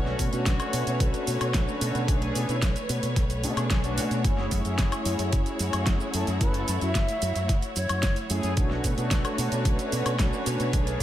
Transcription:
Already playing: fingered electric bass B1, string section D3 A3 B4 C#5, analog polysynth A3 C#4 D4 F#4
0.06 snare
0.19 fingered electric bass B2, kick, open hi-hat, shaker
0.32 fingered electric bass B2, analog polysynth A3 C#4 D4 F#4, closed hi-hat, shaker
0.46 fingered electric bass B1, kick, snare, closed hi-hat, shaker
0.60 closed hi-hat, high woodblock, shaker
0.73 fingered electric bass B2, open hi-hat, shaker
0.87 fingered electric bass B2, closed hi-hat, shaker
1.00 fingered electric bass B1, kick, closed hi-hat, shaker
1.14 closed hi-hat, shaker
1.27 fingered electric bass B2, open hi-hat, shaker
1.41 fingered electric bass B2, closed hi-hat, high woodblock, shaker
1.54 fingered electric bass B1, kick, snare, closed hi-hat, shaker
1.68 shaker
1.81 fingered electric bass B2, open hi-hat, shaker
1.95 fingered electric bass B2, closed hi-hat, shaker
2.08 fingered electric bass B1, analog polysynth A3 C#4 D4 G#4, kick, closed hi-hat, shaker
2.22 closed hi-hat
2.35 fingered electric bass B2, open hi-hat, shaker
2.48 fingered electric bass B2, analog polysynth A3 C#4 D4 E4, closed hi-hat, shaker
2.62 fingered electric bass B1, kick, snare, closed hi-hat, shaker
2.76 closed hi-hat, shaker
2.89 fingered electric bass B2, open hi-hat, shaker
3.03 fingered electric bass B2, closed hi-hat, shaker
3.16 fingered electric bass B1, kick, snare, closed hi-hat, shaker
3.30 closed hi-hat, shaker
3.43 fingered electric bass B2, analog polysynth A3 C#4 D4 G#4, open hi-hat, shaker
3.57 fingered electric bass B2, closed hi-hat, high woodblock, shaker
3.70 fingered electric bass B1, kick, snare, closed hi-hat, shaker
3.83 analog polysynth A3 C#4 D4 F#4, closed hi-hat, shaker
3.97 fingered electric bass B2, open hi-hat, shaker
4.11 fingered electric bass B2, closed hi-hat, shaker
4.24 fingered electric bass F#1, analog polysynth A3 C#4 E4 G#4, string section E4 F#4, kick, closed hi-hat, shaker
4.38 snare
4.51 fingered electric bass F#2, kick, open hi-hat, shaker
4.64 fingered electric bass F#2, analog polysynth A3 C#4 E4 G#4, closed hi-hat, shaker
4.78 fingered electric bass F#1, kick, snare, closed hi-hat, shaker
4.92 closed hi-hat, high woodblock, shaker
5.05 fingered electric bass F#2, open hi-hat, shaker
5.19 fingered electric bass F#2, closed hi-hat, shaker
5.33 fingered electric bass F#1, kick, closed hi-hat, shaker
5.46 closed hi-hat, shaker
5.59 fingered electric bass F#2, open hi-hat, shaker
5.73 fingered electric bass F#2, closed hi-hat, high woodblock, shaker
5.86 fingered electric bass F#1, kick, snare, closed hi-hat, shaker
6.00 shaker
6.14 fingered electric bass F#2, flute A4, open hi-hat, shaker
6.27 fingered electric bass F#2, closed hi-hat, shaker
6.41 fingered electric bass F#1, analog polysynth A3 C#4 E4 A4, flute B4, kick, closed hi-hat, shaker
6.54 closed hi-hat
6.68 fingered electric bass F#2, open hi-hat, shaker
6.81 fingered electric bass F#2, analog polysynth A3 C#4 E4 F#4, flute E5, closed hi-hat, shaker
6.95 fingered electric bass F#1, kick, snare, closed hi-hat, shaker
7.08 closed hi-hat, shaker
7.22 fingered electric bass F#2, open hi-hat, shaker
7.36 fingered electric bass F#2, closed hi-hat, shaker
7.49 fingered electric bass F#1, kick, snare, closed hi-hat, shaker
7.62 closed hi-hat, shaker
7.76 fingered electric bass F#2, flute C#5, open hi-hat, shaker
7.89 fingered electric bass F#2, closed hi-hat, high woodblock, shaker
8.03 fingered electric bass F#1, kick, snare, closed hi-hat, shaker
8.16 closed hi-hat, shaker
8.30 fingered electric bass F#2, analog polysynth A3 C#4 E4 G#4, open hi-hat, shaker
8.43 fingered electric bass F#2, closed hi-hat, shaker
8.57 fingered electric bass B1, string section D3 A3 B4 C#5, analog polysynth A3 C#4 D4 F#4, kick, closed hi-hat, shaker
8.70 snare
8.84 fingered electric bass B2, kick, open hi-hat, shaker
8.97 fingered electric bass B2, analog polysynth A3 C#4 D4 F#4, closed hi-hat, shaker
9.11 fingered electric bass B1, kick, snare, closed hi-hat, shaker
9.25 closed hi-hat, high woodblock, shaker
9.38 fingered electric bass B2, open hi-hat, shaker
9.52 fingered electric bass B2, closed hi-hat, shaker
9.65 fingered electric bass B1, kick, closed hi-hat, shaker
9.79 closed hi-hat, shaker
9.92 fingered electric bass B2, open hi-hat, shaker
10.06 fingered electric bass B2, closed hi-hat, high woodblock, shaker
10.19 fingered electric bass B1, kick, snare, closed hi-hat, shaker
10.33 shaker
10.46 fingered electric bass B2, open hi-hat, shaker
10.60 fingered electric bass B2, closed hi-hat, shaker
10.73 fingered electric bass B1, analog polysynth A3 C#4 D4 G#4, kick, closed hi-hat, shaker
10.87 closed hi-hat, shaker

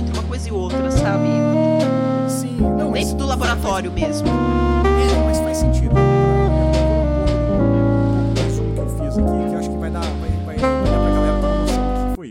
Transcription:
Already playing: upright bass D#2, grand piano G3 A#3 C4 F4
0.14 snare, hi-hat pedal
0.69 tenor saxophone C4, snare
0.94 upright bass A#2, grand piano D#3 A#3, brush sweep, snare
0.98 tenor saxophone D4
1.54 tenor saxophone D#4
1.79 tenor saxophone C4, snare, hi-hat pedal
2.58 upright bass D2, grand piano G#3 C4 D4, brush sweep
2.63 grand piano F4
3.43 snare, hi-hat pedal
3.69 upright bass F2
3.96 upright bass G#2
4.01 tenor saxophone D4 D#4
4.24 upright bass C#2, grand piano A#3 B3 D#4 F4, brush sweep, snare
4.28 tenor saxophone F4
4.84 tenor saxophone G4
5.08 snare, hi-hat pedal
5.14 tenor saxophone D#4
5.35 upright bass D#2
5.61 upright bass B1
5.85 grand piano A#3 D5
5.90 upright bass C2, grand piano D#3, brush sweep
5.96 grand piano F4, tenor saxophone G4
6.48 tenor saxophone D#4
6.73 snare, hi-hat pedal
7.03 tenor saxophone D4
7.25 upright bass A#1, snare
7.49 grand piano G3
7.53 upright bass A1, grand piano B3 C#4, brush sweep
7.59 tenor saxophone C#4, grand piano E4
8.35 grand piano G4, snare, hi-hat pedal
8.57 grand piano A4
8.78 grand piano C#5
8.99 grand piano D#5
9.14 upright bass D2, grand piano G#3 C4
9.19 grand piano D4, brush sweep
9.25 grand piano F4
10.02 snare, hi-hat pedal
10.28 upright bass F2
10.57 upright bass D2, snare
10.62 tenor saxophone C4
10.80 grand piano G3 B3
10.84 upright bass G1, tenor saxophone D4, grand piano D4, brush sweep, snare
10.91 grand piano F4
11.43 tenor saxophone D4
11.67 tenor saxophone B3, snare, hi-hat pedal

